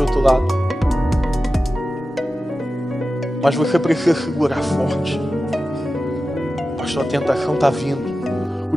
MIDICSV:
0, 0, Header, 1, 6, 480
1, 0, Start_track
1, 0, Key_signature, -6, "minor"
1, 0, Tempo, 419580
1, 566, Time_signature, 4, 2, 24, 8
1, 9673, End_track
2, 0, Start_track
2, 0, Title_t, "Synth pluck"
2, 0, Program_c, 0, 84
2, 86, Note_on_c, 0, 78, 83
2, 314, Note_off_c, 0, 78, 0
2, 326, Note_on_c, 0, 75, 78
2, 554, Note_off_c, 0, 75, 0
2, 804, Note_on_c, 0, 73, 82
2, 1719, Note_off_c, 0, 73, 0
2, 1769, Note_on_c, 0, 75, 78
2, 1996, Note_off_c, 0, 75, 0
2, 2485, Note_on_c, 0, 71, 115
2, 2937, Note_off_c, 0, 71, 0
2, 3690, Note_on_c, 0, 73, 83
2, 3916, Note_off_c, 0, 73, 0
2, 3927, Note_on_c, 0, 75, 83
2, 4155, Note_off_c, 0, 75, 0
2, 4168, Note_on_c, 0, 71, 87
2, 4395, Note_off_c, 0, 71, 0
2, 4649, Note_on_c, 0, 70, 85
2, 5562, Note_off_c, 0, 70, 0
2, 5611, Note_on_c, 0, 73, 88
2, 6286, Note_off_c, 0, 73, 0
2, 6324, Note_on_c, 0, 75, 100
2, 6777, Note_off_c, 0, 75, 0
2, 7528, Note_on_c, 0, 77, 84
2, 7755, Note_off_c, 0, 77, 0
2, 7769, Note_on_c, 0, 78, 83
2, 7996, Note_off_c, 0, 78, 0
2, 8005, Note_on_c, 0, 75, 75
2, 8234, Note_off_c, 0, 75, 0
2, 8483, Note_on_c, 0, 73, 83
2, 9399, Note_off_c, 0, 73, 0
2, 9450, Note_on_c, 0, 75, 76
2, 9673, Note_off_c, 0, 75, 0
2, 9673, End_track
3, 0, Start_track
3, 0, Title_t, "Grand piano"
3, 0, Program_c, 1, 0
3, 84, Note_on_c, 1, 82, 93
3, 94, Note_on_c, 1, 70, 72
3, 289, Note_off_c, 1, 82, 0
3, 294, Note_off_c, 1, 70, 0
3, 327, Note_on_c, 1, 83, 80
3, 336, Note_on_c, 1, 71, 61
3, 530, Note_off_c, 1, 83, 0
3, 535, Note_off_c, 1, 71, 0
3, 566, Note_on_c, 1, 85, 105
3, 575, Note_on_c, 1, 73, 81
3, 912, Note_off_c, 1, 85, 0
3, 916, Note_off_c, 1, 73, 0
3, 933, Note_on_c, 1, 83, 86
3, 942, Note_on_c, 1, 71, 63
3, 1029, Note_off_c, 1, 83, 0
3, 1034, Note_off_c, 1, 71, 0
3, 1041, Note_on_c, 1, 82, 94
3, 1050, Note_on_c, 1, 70, 63
3, 1389, Note_off_c, 1, 82, 0
3, 1394, Note_off_c, 1, 70, 0
3, 1414, Note_on_c, 1, 82, 79
3, 1424, Note_on_c, 1, 70, 64
3, 1510, Note_off_c, 1, 82, 0
3, 1515, Note_off_c, 1, 70, 0
3, 1527, Note_on_c, 1, 78, 80
3, 1535, Note_on_c, 1, 66, 60
3, 1978, Note_off_c, 1, 78, 0
3, 1982, Note_off_c, 1, 66, 0
3, 2006, Note_on_c, 1, 82, 86
3, 2015, Note_on_c, 1, 70, 71
3, 2458, Note_off_c, 1, 82, 0
3, 2462, Note_off_c, 1, 70, 0
3, 2487, Note_on_c, 1, 75, 87
3, 2497, Note_on_c, 1, 63, 74
3, 2832, Note_off_c, 1, 75, 0
3, 2837, Note_off_c, 1, 63, 0
3, 2852, Note_on_c, 1, 73, 72
3, 2861, Note_on_c, 1, 61, 56
3, 2948, Note_off_c, 1, 73, 0
3, 2954, Note_off_c, 1, 61, 0
3, 2971, Note_on_c, 1, 71, 80
3, 2980, Note_on_c, 1, 59, 73
3, 3314, Note_off_c, 1, 71, 0
3, 3319, Note_off_c, 1, 59, 0
3, 3325, Note_on_c, 1, 73, 79
3, 3334, Note_on_c, 1, 61, 60
3, 3424, Note_off_c, 1, 73, 0
3, 3430, Note_off_c, 1, 61, 0
3, 3444, Note_on_c, 1, 71, 89
3, 3454, Note_on_c, 1, 59, 65
3, 3896, Note_off_c, 1, 71, 0
3, 3902, Note_off_c, 1, 59, 0
3, 3920, Note_on_c, 1, 70, 84
3, 3929, Note_on_c, 1, 58, 62
3, 4126, Note_off_c, 1, 70, 0
3, 4131, Note_off_c, 1, 58, 0
3, 4168, Note_on_c, 1, 71, 89
3, 4178, Note_on_c, 1, 59, 62
3, 4371, Note_off_c, 1, 71, 0
3, 4376, Note_off_c, 1, 59, 0
3, 4413, Note_on_c, 1, 73, 95
3, 4422, Note_on_c, 1, 61, 75
3, 4755, Note_off_c, 1, 73, 0
3, 4760, Note_off_c, 1, 61, 0
3, 4774, Note_on_c, 1, 71, 80
3, 4783, Note_on_c, 1, 59, 58
3, 4870, Note_off_c, 1, 71, 0
3, 4875, Note_off_c, 1, 59, 0
3, 4884, Note_on_c, 1, 70, 77
3, 4893, Note_on_c, 1, 58, 62
3, 5230, Note_off_c, 1, 70, 0
3, 5235, Note_off_c, 1, 58, 0
3, 5254, Note_on_c, 1, 70, 75
3, 5263, Note_on_c, 1, 58, 59
3, 5349, Note_off_c, 1, 70, 0
3, 5355, Note_off_c, 1, 58, 0
3, 5373, Note_on_c, 1, 66, 84
3, 5382, Note_on_c, 1, 54, 69
3, 5821, Note_off_c, 1, 66, 0
3, 5826, Note_off_c, 1, 54, 0
3, 5851, Note_on_c, 1, 68, 79
3, 5859, Note_on_c, 1, 56, 59
3, 6052, Note_off_c, 1, 68, 0
3, 6057, Note_off_c, 1, 56, 0
3, 6083, Note_on_c, 1, 70, 84
3, 6094, Note_on_c, 1, 58, 67
3, 6288, Note_off_c, 1, 70, 0
3, 6294, Note_off_c, 1, 58, 0
3, 6332, Note_on_c, 1, 75, 110
3, 6342, Note_on_c, 1, 63, 78
3, 6675, Note_off_c, 1, 75, 0
3, 6680, Note_off_c, 1, 63, 0
3, 6696, Note_on_c, 1, 73, 76
3, 6706, Note_on_c, 1, 61, 57
3, 6791, Note_off_c, 1, 73, 0
3, 6796, Note_off_c, 1, 61, 0
3, 6803, Note_on_c, 1, 71, 82
3, 6812, Note_on_c, 1, 59, 62
3, 7150, Note_off_c, 1, 71, 0
3, 7155, Note_off_c, 1, 59, 0
3, 7180, Note_on_c, 1, 73, 72
3, 7190, Note_on_c, 1, 61, 62
3, 7273, Note_off_c, 1, 73, 0
3, 7278, Note_off_c, 1, 61, 0
3, 7283, Note_on_c, 1, 71, 91
3, 7292, Note_on_c, 1, 59, 62
3, 7736, Note_off_c, 1, 71, 0
3, 7741, Note_off_c, 1, 59, 0
3, 7766, Note_on_c, 1, 70, 90
3, 7775, Note_on_c, 1, 58, 66
3, 7969, Note_off_c, 1, 70, 0
3, 7975, Note_off_c, 1, 58, 0
3, 8011, Note_on_c, 1, 71, 75
3, 8020, Note_on_c, 1, 59, 60
3, 8213, Note_off_c, 1, 71, 0
3, 8218, Note_off_c, 1, 59, 0
3, 8248, Note_on_c, 1, 73, 98
3, 8257, Note_on_c, 1, 61, 77
3, 8593, Note_off_c, 1, 73, 0
3, 8598, Note_off_c, 1, 61, 0
3, 8615, Note_on_c, 1, 71, 80
3, 8624, Note_on_c, 1, 59, 61
3, 8710, Note_off_c, 1, 71, 0
3, 8715, Note_off_c, 1, 59, 0
3, 8721, Note_on_c, 1, 70, 86
3, 8731, Note_on_c, 1, 58, 60
3, 9069, Note_off_c, 1, 70, 0
3, 9074, Note_off_c, 1, 58, 0
3, 9098, Note_on_c, 1, 70, 76
3, 9107, Note_on_c, 1, 58, 61
3, 9192, Note_off_c, 1, 70, 0
3, 9197, Note_off_c, 1, 58, 0
3, 9206, Note_on_c, 1, 66, 77
3, 9215, Note_on_c, 1, 54, 58
3, 9658, Note_off_c, 1, 66, 0
3, 9662, Note_off_c, 1, 54, 0
3, 9673, End_track
4, 0, Start_track
4, 0, Title_t, "Ambient pad"
4, 0, Program_c, 2, 92
4, 0, Note_on_c, 2, 51, 78
4, 0, Note_on_c, 2, 63, 70
4, 0, Note_on_c, 2, 66, 86
4, 2443, Note_off_c, 2, 66, 0
4, 2448, Note_off_c, 2, 63, 0
4, 2449, Note_off_c, 2, 51, 0
4, 2485, Note_on_c, 2, 47, 75
4, 2485, Note_on_c, 2, 63, 70
4, 2486, Note_on_c, 2, 66, 81
4, 2487, Note_on_c, 2, 59, 70
4, 4387, Note_off_c, 2, 47, 0
4, 4387, Note_off_c, 2, 63, 0
4, 4388, Note_off_c, 2, 59, 0
4, 4407, Note_on_c, 2, 42, 75
4, 4407, Note_on_c, 2, 49, 68
4, 4407, Note_on_c, 2, 61, 68
4, 6308, Note_off_c, 2, 42, 0
4, 6308, Note_off_c, 2, 49, 0
4, 6326, Note_on_c, 2, 39, 76
4, 6327, Note_on_c, 2, 51, 71
4, 9673, Note_off_c, 2, 39, 0
4, 9673, Note_off_c, 2, 51, 0
4, 9673, Note_off_c, 2, 61, 0
4, 9673, Note_off_c, 2, 66, 0
4, 9673, End_track
5, 0, Start_track
5, 0, Title_t, "808-style bass"
5, 0, Program_c, 3, 38
5, 0, Note_on_c, 3, 27, 110
5, 454, Note_on_c, 3, 42, 101
5, 471, Note_off_c, 3, 27, 0
5, 789, Note_off_c, 3, 42, 0
5, 934, Note_on_c, 3, 27, 107
5, 1174, Note_on_c, 3, 39, 100
5, 1192, Note_off_c, 3, 27, 0
5, 1278, Note_off_c, 3, 39, 0
5, 1285, Note_on_c, 3, 27, 111
5, 1654, Note_on_c, 3, 29, 97
5, 1671, Note_off_c, 3, 27, 0
5, 1758, Note_off_c, 3, 29, 0
5, 1765, Note_on_c, 3, 27, 118
5, 2006, Note_off_c, 3, 27, 0
5, 9673, End_track
6, 0, Start_track
6, 0, Title_t, "Drums"
6, 86, Note_on_c, 9, 42, 73
6, 200, Note_off_c, 9, 42, 0
6, 325, Note_on_c, 9, 42, 91
6, 439, Note_off_c, 9, 42, 0
6, 566, Note_on_c, 9, 42, 87
6, 680, Note_off_c, 9, 42, 0
6, 805, Note_on_c, 9, 37, 93
6, 920, Note_off_c, 9, 37, 0
6, 934, Note_on_c, 9, 36, 96
6, 1043, Note_on_c, 9, 42, 71
6, 1048, Note_off_c, 9, 36, 0
6, 1158, Note_off_c, 9, 42, 0
6, 1285, Note_on_c, 9, 36, 89
6, 1286, Note_on_c, 9, 42, 77
6, 1399, Note_off_c, 9, 36, 0
6, 1400, Note_off_c, 9, 42, 0
6, 1412, Note_on_c, 9, 37, 71
6, 1526, Note_on_c, 9, 42, 88
6, 1527, Note_off_c, 9, 37, 0
6, 1641, Note_off_c, 9, 42, 0
6, 1652, Note_on_c, 9, 37, 65
6, 1653, Note_on_c, 9, 42, 52
6, 1765, Note_off_c, 9, 42, 0
6, 1765, Note_on_c, 9, 36, 95
6, 1765, Note_on_c, 9, 42, 89
6, 1767, Note_off_c, 9, 37, 0
6, 1880, Note_off_c, 9, 36, 0
6, 1880, Note_off_c, 9, 42, 0
6, 1894, Note_on_c, 9, 42, 85
6, 2009, Note_off_c, 9, 42, 0
6, 9673, End_track
0, 0, End_of_file